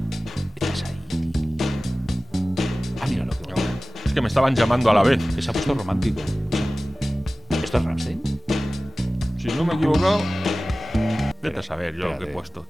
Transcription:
Already playing: A1
0.12 closed hi-hat
0.26 snare
0.36 F#1, closed hi-hat
0.61 F#1, snare, closed hi-hat
0.85 closed hi-hat
1.10 E2, closed hi-hat
1.34 D#2, kick, closed hi-hat
1.59 C#2, snare, closed hi-hat
1.83 B1, closed hi-hat
2.08 B1, kick, closed hi-hat
2.34 F#2, closed hi-hat
2.57 B1, snare, closed hi-hat
2.83 closed hi-hat
2.96 snare
3.06 B1, closed hi-hat
3.31 kick, closed hi-hat
3.56 B1, snare, closed hi-hat
3.81 closed hi-hat
3.95 snare
4.06 C#2, kick, closed hi-hat
4.30 F#1, closed hi-hat
4.55 F#1, snare, closed hi-hat
4.81 closed hi-hat
5.04 E2, closed hi-hat
5.18 snare
5.29 kick, closed hi-hat
5.54 snare, closed hi-hat
5.66 C#3
5.79 closed hi-hat
5.91 F#2
6.02 C#2, kick, closed hi-hat
6.16 snare
6.27 G#1, closed hi-hat
6.52 C#2, snare, closed hi-hat
6.77 closed hi-hat
7.01 C#2, closed hi-hat
7.26 kick, closed hi-hat
7.50 D#2, snare, closed hi-hat
7.75 E2, kick, closed hi-hat
8.00 closed hi-hat
8.24 C#2, closed hi-hat
8.48 C#2, snare, closed hi-hat
8.73 closed hi-hat
8.97 B1, closed hi-hat
9.21 kick, closed hi-hat
9.48 snare
9.59 E3
9.71 mid tom
9.82 C#3, floor tom
9.94 F#2, kick, crash
10.19 ride
10.45 snare, ride
10.69 kick, ride
10.94 A2, kick, ride
11.08 snare
11.18 C#2, ride

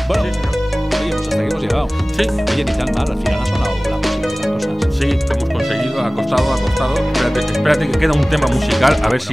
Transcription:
Already playing: B1 E5
0.14 G#1 G#2 B4 D#5, kick, closed hi-hat
0.34 G#2, closed hi-hat
0.44 G#1, kick
0.53 B4, closed hi-hat
0.73 D#3 C#5, closed hi-hat
0.92 G#2 C#5 D#5, snare, clap, closed hi-hat
1.11 G#2 B4 D#5, closed hi-hat
1.18 closed hi-hat
1.25 closed hi-hat
1.31 G#2 G#3 C#5, closed hi-hat
1.46 G#1
1.51 D#3 B4, closed hi-hat
1.70 D#1 D#3 A#4, kick, closed hi-hat
1.90 D#2 D#3 C#5, closed hi-hat
1.99 A#1, kick
2.09 closed hi-hat
2.14 closed hi-hat
2.19 C#5, cross-stick, closed hi-hat
2.24 closed hi-hat
2.29 G#3, cross-stick, open hi-hat
2.38 D#5
2.48 F#2 D#3 C#5, snare, clap, closed hi-hat
2.58 A#1
2.67 D#1 D#3 E5, kick, snare, closed hi-hat
2.74 closed hi-hat
2.81 closed hi-hat
2.87 A#3 D#5, closed hi-hat
2.94 D#1, kick, closed hi-hat
3.00 closed hi-hat
3.07 G#3, closed hi-hat
3.26 G#1 G#2 B4 D#5, kick, closed hi-hat
3.45 G#2, closed hi-hat
3.55 G#1, kick
3.65 B4, closed hi-hat
3.84 D#3 C#5, closed hi-hat
4.04 G#2 C#5 D#5, snare, clap, closed hi-hat
4.23 G#2 B4 D#5, closed hi-hat
4.30 closed hi-hat
4.36 closed hi-hat
4.43 G#3 C#5, closed hi-hat
4.62 D#3 B4, closed hi-hat
4.82 C#2 C#3 A#4, kick, closed hi-hat
5.01 C#3 C#5, closed hi-hat
5.11 C#2, kick
5.21 closed hi-hat
5.27 C#5, cross-stick, closed hi-hat
5.34 closed hi-hat
5.40 E3, closed hi-hat
5.50 E2 D#5
5.59 C#3 C#5 E5
5.79 C#3 D#5
5.99 G#3
6.18 E3 E5
6.38 G#1 G#2 D#3 G#3 B3 G#4 B4 D#5, kick, closed hi-hat, crash
6.57 G#2, closed hi-hat
6.67 G#1, kick
6.77 B4, closed hi-hat
6.96 D#3 C#5, closed hi-hat
7.16 G#2 C#5 D#5, snare, clap, closed hi-hat
7.35 G#2 B4 D#5, closed hi-hat
7.42 closed hi-hat
7.48 closed hi-hat
7.55 G#2 G#3 C#5, closed hi-hat
7.69 G#1
7.74 D#3 B4, closed hi-hat
7.93 D#1 D#3 G#3 A#3 A#4, kick, closed hi-hat
8.13 D#2 D#3 C#5, closed hi-hat
8.23 A#1, kick
8.33 closed hi-hat
8.37 closed hi-hat
8.42 C#5, cross-stick, closed hi-hat
8.47 closed hi-hat
8.52 G#3, cross-stick, open hi-hat
8.62 D#5
8.71 F#2 D#3 C#5, snare, clap, closed hi-hat
8.81 A#1
8.91 D#1 D#3 E5, kick, snare, closed hi-hat
8.97 closed hi-hat
9.04 closed hi-hat

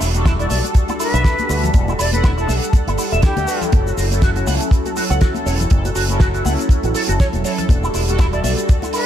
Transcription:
Already playing: G3 D4 F#4 A4
0.00 E1 E4, open hi-hat, muted conga, shaker
0.14 G3 D4 F#4 A4, closed hi-hat, high conga, shaker
0.25 E4, kick, snare, closed hi-hat, muted conga, shaker
0.39 E4 D5, closed hi-hat, shaker
0.50 B1 D5 E5, open hi-hat, high conga, shaker
0.64 closed hi-hat, muted conga, shaker
0.75 kick, closed hi-hat, shaker
0.88 E4, closed hi-hat, muted conga, high conga, shaker
1.00 E4 B4, open hi-hat, shaker
1.14 B1 E5, closed hi-hat, shaker
1.24 E4, kick, snare, closed hi-hat, muted conga, shaker
1.39 closed hi-hat, high conga, shaker
1.49 D2 B4, open hi-hat, muted conga, shaker
1.63 cross-stick, closed hi-hat, low conga, shaker
1.74 E1 G3 D4 F#4 A4, kick, closed hi-hat, high conga, shaker
1.88 E4, muted conga, shaker
1.99 E1 E4 D5, open hi-hat, shaker
2.12 G3 D4 A4 B4 F#5, closed hi-hat, muted conga, high conga, shaker
2.24 E4, kick, snare, closed hi-hat, shaker
2.38 E4 A4, closed hi-hat, shaker
2.48 B1 E5, open hi-hat, muted conga, high conga, shaker
2.63 closed hi-hat, shaker
2.73 kick, closed hi-hat, muted conga, shaker
2.87 G1 E4, closed hi-hat, high conga, shaker
2.98 E4, open hi-hat, shaker
3.12 E1 E5, closed hi-hat, muted conga, shaker
3.22 E4 G4, kick, snare, closed hi-hat, shaker
3.37 D2, closed hi-hat, muted conga, high conga, shaker
3.48 B4, open hi-hat, shaker
3.61 cross-stick, closed hi-hat, low conga, shaker
3.72 F#1 F#3 C#4 E4 A4, kick, closed hi-hat, muted conga, high conga, shaker
3.87 F#4, shaker
3.97 F#1 F#4, open hi-hat, muted conga, shaker
4.10 F#3 C#4 E4 A4, closed hi-hat, high conga, shaker
4.22 F#4, kick, snare, closed hi-hat, shaker
4.36 F#4, closed hi-hat, muted conga, shaker
4.47 C#2 F#5, open hi-hat, high conga, shaker
4.60 closed hi-hat, muted conga, shaker
4.71 kick, closed hi-hat, shaker
4.86 F#4, closed hi-hat, high conga, shaker
4.97 F#4, open hi-hat, muted conga, shaker
5.10 C#2 F#5, closed hi-hat, shaker
5.21 F#4, kick, snare, closed hi-hat, muted conga, shaker
5.34 closed hi-hat, high conga, shaker
5.46 E1 C#5, open hi-hat, shaker
5.59 cross-stick, closed hi-hat, muted conga, low conga, shaker
5.70 F#1 F#3 C#4 E4 A4, kick, closed hi-hat, high conga, shaker
5.85 F#4, closed hi-hat, muted conga, shaker
5.95 F#1 F#4, open hi-hat, shaker
6.08 F#3 C#4 E4 A4, closed hi-hat, high conga, shaker
6.20 F#4, kick, snare, closed hi-hat, muted conga, shaker
6.34 F#4, closed hi-hat, shaker
6.45 C#2 F#5, cross-stick, open hi-hat, muted conga, high conga, shaker
6.59 closed hi-hat, shaker
6.69 kick, closed hi-hat, shaker
6.83 A1 F#4, closed hi-hat, muted conga, high conga, shaker
6.94 A4, open hi-hat, shaker
7.08 F#1 F#4, closed hi-hat, muted conga, shaker
7.20 C#5, kick, snare, closed hi-hat, shaker
7.33 E1, closed hi-hat, high conga, shaker
7.44 F#3 C#4 E4 A4 C#5, open hi-hat, muted conga, shaker
7.58 cross-stick, closed hi-hat, low conga, shaker
7.68 E1 G3 D4 F#4 A4, kick, closed hi-hat, high conga, shaker
7.83 E4, shaker
7.94 E1 E4, open hi-hat, muted conga, shaker
8.07 G3 D4 F#4 A4, closed hi-hat, high conga, shaker
8.19 E4, kick, snare, closed hi-hat, muted conga, shaker
8.33 E4 D5, closed hi-hat, shaker
8.44 B1 D5 E5, open hi-hat, high conga, shaker
8.57 closed hi-hat, muted conga, shaker
8.69 kick, closed hi-hat, shaker
8.82 E4, closed hi-hat, muted conga, high conga, shaker
8.93 E4 B4, open hi-hat, shaker

